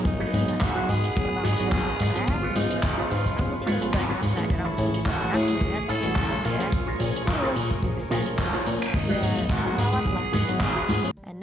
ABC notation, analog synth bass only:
X:1
M:4/4
L:1/16
Q:"Swing 16ths" 1/4=108
K:G#dor
V:1 name="Analog synth bass" clef=bass
G,,, z G,, G,,, G,,, z G,, z G,,, z G,, G,,, G,,, z G,, z | G,,, z G,, G,,, G,,, z G,, z G,,, z G,, G,,, G,,, z G,, z | =A,,, z =A,, A,,, A,,, z A,, z A,,, z A,, A,,, A,,, z ^A,, z | A,,, z A,, A,,, A,,, z A,, z A,,, z A,, A,,, A,,, z A,, z |
G,,, z G,, G,,, G,,, z G,, z G,,, z G,, G,,, G,,, z G,, z |]